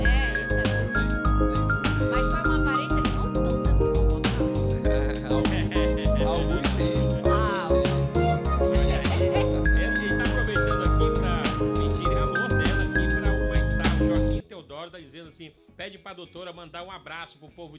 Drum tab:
HH |x-xxx-oxx-xxx-ox|x-xxx-xxx-xxx-ox|x-xxx-oxx-xxx-ox|x-xxx-oxx-xxx-ox|
CP |------------x---|------------x---|------------x---|------------x---|
SD |----o-------o---|----o-------o---|----o-------o---|----o-------o---|
BD |o-------o-------|--------o-o-----|o-------o-------|----------o-----|

HH |x-xxx-oxx-xxx-ox|x-xxx-xxx-xxx-ox|
CP |------------x---|------------x---|
SD |----o-------o---|----o-------o---|
BD |o-------o-------|--------o-o-----|